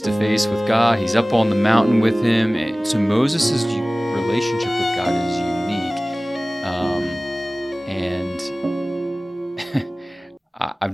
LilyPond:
<<
  \new Staff \with { instrumentName = "Violin" } { \time 4/4 \key des \major \tempo 4 = 71 c''2.~ c''8 r8 | r8 bes'4 ges''8 f''8. ges''16 f''16 des''16 ees''8 | ees''4 des''2 r4 | }
  \new Staff \with { instrumentName = "Viola" } { \time 4/4 \key des \major aes'4 ges'8 f'4. ees'4 | des'4 f'4 ees'4 des'4 | f'2.~ f'8 r8 | }
  \new Staff \with { instrumentName = "Felt piano" } { \time 4/4 \key des \major aes,2 <aes ees' aes'>2 | bes,2 <f des' des''>2 | des,2 <f des' des''>2 | }
>>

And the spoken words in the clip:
to face with God. He's up on the mountain with him. So Moses's u- relationship with God is unique, um, and I've